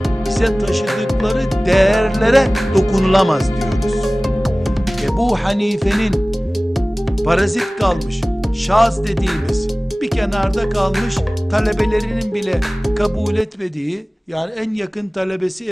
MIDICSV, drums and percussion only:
0, 0, Header, 1, 2, 480
1, 0, Start_track
1, 0, Key_signature, -4, "minor"
1, 0, Tempo, 419580
1, 53, Time_signature, 4, 2, 24, 8
1, 15336, End_track
2, 0, Start_track
2, 0, Title_t, "Drums"
2, 51, Note_on_c, 9, 42, 76
2, 53, Note_on_c, 9, 36, 125
2, 166, Note_off_c, 9, 42, 0
2, 167, Note_off_c, 9, 36, 0
2, 292, Note_on_c, 9, 42, 92
2, 406, Note_off_c, 9, 42, 0
2, 413, Note_on_c, 9, 36, 106
2, 528, Note_off_c, 9, 36, 0
2, 531, Note_on_c, 9, 42, 76
2, 645, Note_off_c, 9, 42, 0
2, 773, Note_on_c, 9, 42, 77
2, 887, Note_off_c, 9, 42, 0
2, 1010, Note_on_c, 9, 42, 77
2, 1012, Note_on_c, 9, 39, 118
2, 1125, Note_off_c, 9, 42, 0
2, 1127, Note_off_c, 9, 39, 0
2, 1253, Note_on_c, 9, 36, 98
2, 1253, Note_on_c, 9, 42, 74
2, 1367, Note_off_c, 9, 36, 0
2, 1368, Note_off_c, 9, 42, 0
2, 1373, Note_on_c, 9, 37, 105
2, 1487, Note_off_c, 9, 37, 0
2, 1488, Note_on_c, 9, 42, 76
2, 1603, Note_off_c, 9, 42, 0
2, 1732, Note_on_c, 9, 36, 89
2, 1732, Note_on_c, 9, 42, 80
2, 1847, Note_off_c, 9, 36, 0
2, 1847, Note_off_c, 9, 42, 0
2, 1972, Note_on_c, 9, 42, 75
2, 1973, Note_on_c, 9, 36, 127
2, 2086, Note_off_c, 9, 42, 0
2, 2087, Note_off_c, 9, 36, 0
2, 2212, Note_on_c, 9, 42, 92
2, 2327, Note_off_c, 9, 42, 0
2, 2451, Note_on_c, 9, 42, 79
2, 2565, Note_off_c, 9, 42, 0
2, 2693, Note_on_c, 9, 42, 78
2, 2807, Note_off_c, 9, 42, 0
2, 2813, Note_on_c, 9, 36, 102
2, 2927, Note_off_c, 9, 36, 0
2, 2930, Note_on_c, 9, 42, 79
2, 2932, Note_on_c, 9, 39, 121
2, 3045, Note_off_c, 9, 42, 0
2, 3046, Note_off_c, 9, 39, 0
2, 3172, Note_on_c, 9, 36, 104
2, 3173, Note_on_c, 9, 42, 76
2, 3287, Note_off_c, 9, 36, 0
2, 3288, Note_off_c, 9, 42, 0
2, 3408, Note_on_c, 9, 42, 78
2, 3523, Note_off_c, 9, 42, 0
2, 3652, Note_on_c, 9, 42, 79
2, 3767, Note_off_c, 9, 42, 0
2, 3892, Note_on_c, 9, 42, 76
2, 3893, Note_on_c, 9, 36, 126
2, 4006, Note_off_c, 9, 42, 0
2, 4007, Note_off_c, 9, 36, 0
2, 4132, Note_on_c, 9, 42, 88
2, 4246, Note_off_c, 9, 42, 0
2, 4253, Note_on_c, 9, 36, 105
2, 4368, Note_off_c, 9, 36, 0
2, 4371, Note_on_c, 9, 42, 76
2, 4485, Note_off_c, 9, 42, 0
2, 4493, Note_on_c, 9, 37, 63
2, 4607, Note_off_c, 9, 37, 0
2, 4613, Note_on_c, 9, 46, 55
2, 4727, Note_off_c, 9, 46, 0
2, 4851, Note_on_c, 9, 42, 80
2, 4853, Note_on_c, 9, 36, 65
2, 4965, Note_off_c, 9, 42, 0
2, 4967, Note_off_c, 9, 36, 0
2, 5093, Note_on_c, 9, 36, 79
2, 5094, Note_on_c, 9, 42, 75
2, 5207, Note_off_c, 9, 36, 0
2, 5208, Note_off_c, 9, 42, 0
2, 5328, Note_on_c, 9, 42, 76
2, 5333, Note_on_c, 9, 36, 92
2, 5442, Note_off_c, 9, 42, 0
2, 5447, Note_off_c, 9, 36, 0
2, 5453, Note_on_c, 9, 36, 90
2, 5567, Note_off_c, 9, 36, 0
2, 5572, Note_on_c, 9, 46, 63
2, 5573, Note_on_c, 9, 38, 111
2, 5573, Note_on_c, 9, 42, 67
2, 5653, Note_off_c, 9, 42, 0
2, 5653, Note_on_c, 9, 42, 69
2, 5687, Note_off_c, 9, 38, 0
2, 5687, Note_off_c, 9, 46, 0
2, 5693, Note_on_c, 9, 38, 100
2, 5733, Note_off_c, 9, 42, 0
2, 5733, Note_on_c, 9, 42, 66
2, 5807, Note_off_c, 9, 38, 0
2, 5812, Note_off_c, 9, 42, 0
2, 5812, Note_on_c, 9, 42, 72
2, 5813, Note_on_c, 9, 36, 123
2, 5926, Note_off_c, 9, 42, 0
2, 5927, Note_off_c, 9, 36, 0
2, 6053, Note_on_c, 9, 42, 87
2, 6167, Note_off_c, 9, 42, 0
2, 6291, Note_on_c, 9, 42, 75
2, 6406, Note_off_c, 9, 42, 0
2, 6533, Note_on_c, 9, 42, 77
2, 6647, Note_off_c, 9, 42, 0
2, 6653, Note_on_c, 9, 36, 100
2, 6767, Note_off_c, 9, 36, 0
2, 6771, Note_on_c, 9, 42, 75
2, 6772, Note_on_c, 9, 39, 118
2, 6885, Note_off_c, 9, 42, 0
2, 6887, Note_off_c, 9, 39, 0
2, 7012, Note_on_c, 9, 36, 102
2, 7014, Note_on_c, 9, 42, 72
2, 7127, Note_off_c, 9, 36, 0
2, 7128, Note_off_c, 9, 42, 0
2, 7248, Note_on_c, 9, 42, 77
2, 7362, Note_off_c, 9, 42, 0
2, 7492, Note_on_c, 9, 42, 77
2, 7606, Note_off_c, 9, 42, 0
2, 7732, Note_on_c, 9, 42, 75
2, 7733, Note_on_c, 9, 36, 122
2, 7846, Note_off_c, 9, 42, 0
2, 7847, Note_off_c, 9, 36, 0
2, 7972, Note_on_c, 9, 42, 86
2, 8086, Note_off_c, 9, 42, 0
2, 8093, Note_on_c, 9, 36, 102
2, 8208, Note_off_c, 9, 36, 0
2, 8211, Note_on_c, 9, 42, 75
2, 8325, Note_off_c, 9, 42, 0
2, 8452, Note_on_c, 9, 42, 76
2, 8567, Note_off_c, 9, 42, 0
2, 8690, Note_on_c, 9, 42, 77
2, 8692, Note_on_c, 9, 39, 122
2, 8805, Note_off_c, 9, 42, 0
2, 8806, Note_off_c, 9, 39, 0
2, 8932, Note_on_c, 9, 36, 99
2, 8933, Note_on_c, 9, 42, 73
2, 9047, Note_off_c, 9, 36, 0
2, 9048, Note_off_c, 9, 42, 0
2, 9053, Note_on_c, 9, 37, 104
2, 9167, Note_off_c, 9, 37, 0
2, 9168, Note_on_c, 9, 42, 72
2, 9282, Note_off_c, 9, 42, 0
2, 9412, Note_on_c, 9, 36, 88
2, 9412, Note_on_c, 9, 42, 79
2, 9526, Note_off_c, 9, 42, 0
2, 9527, Note_off_c, 9, 36, 0
2, 9651, Note_on_c, 9, 42, 75
2, 9653, Note_on_c, 9, 36, 120
2, 9766, Note_off_c, 9, 42, 0
2, 9767, Note_off_c, 9, 36, 0
2, 9892, Note_on_c, 9, 42, 86
2, 10006, Note_off_c, 9, 42, 0
2, 10131, Note_on_c, 9, 42, 77
2, 10245, Note_off_c, 9, 42, 0
2, 10373, Note_on_c, 9, 42, 75
2, 10487, Note_off_c, 9, 42, 0
2, 10493, Note_on_c, 9, 36, 100
2, 10607, Note_off_c, 9, 36, 0
2, 10611, Note_on_c, 9, 42, 76
2, 10613, Note_on_c, 9, 39, 115
2, 10725, Note_off_c, 9, 42, 0
2, 10727, Note_off_c, 9, 39, 0
2, 10853, Note_on_c, 9, 36, 99
2, 10854, Note_on_c, 9, 42, 74
2, 10967, Note_off_c, 9, 36, 0
2, 10968, Note_off_c, 9, 42, 0
2, 11088, Note_on_c, 9, 42, 75
2, 11202, Note_off_c, 9, 42, 0
2, 11332, Note_on_c, 9, 42, 78
2, 11447, Note_off_c, 9, 42, 0
2, 11572, Note_on_c, 9, 42, 73
2, 11573, Note_on_c, 9, 36, 121
2, 11687, Note_off_c, 9, 36, 0
2, 11687, Note_off_c, 9, 42, 0
2, 11812, Note_on_c, 9, 42, 88
2, 11927, Note_off_c, 9, 42, 0
2, 11934, Note_on_c, 9, 36, 102
2, 12048, Note_off_c, 9, 36, 0
2, 12051, Note_on_c, 9, 42, 77
2, 12166, Note_off_c, 9, 42, 0
2, 12173, Note_on_c, 9, 37, 62
2, 12287, Note_off_c, 9, 37, 0
2, 12292, Note_on_c, 9, 46, 52
2, 12407, Note_off_c, 9, 46, 0
2, 12531, Note_on_c, 9, 42, 73
2, 12532, Note_on_c, 9, 39, 120
2, 12645, Note_off_c, 9, 42, 0
2, 12647, Note_off_c, 9, 39, 0
2, 12772, Note_on_c, 9, 36, 99
2, 12773, Note_on_c, 9, 42, 74
2, 12887, Note_off_c, 9, 36, 0
2, 12888, Note_off_c, 9, 42, 0
2, 12892, Note_on_c, 9, 37, 100
2, 13007, Note_off_c, 9, 37, 0
2, 13008, Note_on_c, 9, 42, 72
2, 13122, Note_off_c, 9, 42, 0
2, 13252, Note_on_c, 9, 36, 84
2, 13252, Note_on_c, 9, 46, 61
2, 13253, Note_on_c, 9, 42, 67
2, 13333, Note_off_c, 9, 42, 0
2, 13333, Note_on_c, 9, 42, 65
2, 13366, Note_off_c, 9, 46, 0
2, 13367, Note_off_c, 9, 36, 0
2, 13413, Note_off_c, 9, 42, 0
2, 13413, Note_on_c, 9, 42, 65
2, 13492, Note_off_c, 9, 42, 0
2, 13492, Note_on_c, 9, 42, 73
2, 13493, Note_on_c, 9, 36, 123
2, 13606, Note_off_c, 9, 42, 0
2, 13607, Note_off_c, 9, 36, 0
2, 13732, Note_on_c, 9, 42, 88
2, 13847, Note_off_c, 9, 42, 0
2, 13971, Note_on_c, 9, 42, 75
2, 14085, Note_off_c, 9, 42, 0
2, 14213, Note_on_c, 9, 42, 73
2, 14327, Note_off_c, 9, 42, 0
2, 14333, Note_on_c, 9, 36, 96
2, 14447, Note_off_c, 9, 36, 0
2, 14451, Note_on_c, 9, 42, 78
2, 14452, Note_on_c, 9, 39, 122
2, 14565, Note_off_c, 9, 42, 0
2, 14567, Note_off_c, 9, 39, 0
2, 14693, Note_on_c, 9, 36, 97
2, 14694, Note_on_c, 9, 42, 74
2, 14807, Note_off_c, 9, 36, 0
2, 14808, Note_off_c, 9, 42, 0
2, 14928, Note_on_c, 9, 42, 75
2, 15042, Note_off_c, 9, 42, 0
2, 15172, Note_on_c, 9, 42, 81
2, 15287, Note_off_c, 9, 42, 0
2, 15336, End_track
0, 0, End_of_file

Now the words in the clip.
bize taşıdıkları değerlere dokunulamaz diyoruz. Ebu Hanife'nin parazit kalmış, şaz dediğimiz, bir kenarda kalmış, talebelerinin bile kabul etmediği, yani en yakın talebesi